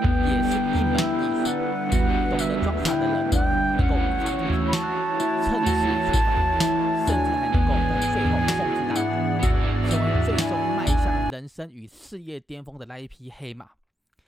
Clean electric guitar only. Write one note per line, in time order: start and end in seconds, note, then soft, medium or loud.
0.05 0.98 B3 medium
0.98 1.45 E4 medium
1.45 1.92 D4 medium
1.92 2.85 F#4 loud
2.86 3.33 E4 medium
3.33 3.79 D4 medium
3.80 4.73 C#4 medium
4.73 5.20 F#4 medium
5.20 5.66 E4 medium
5.67 6.60 F#4 medium
6.61 7.08 E4 medium
7.07 7.54 D4 medium
7.54 8.48 B3 medium
8.48 8.95 F#4 medium
8.95 9.43 E4 medium
9.43 10.39 F#4 medium
10.39 10.88 E4 medium
10.88 11.30 D4 medium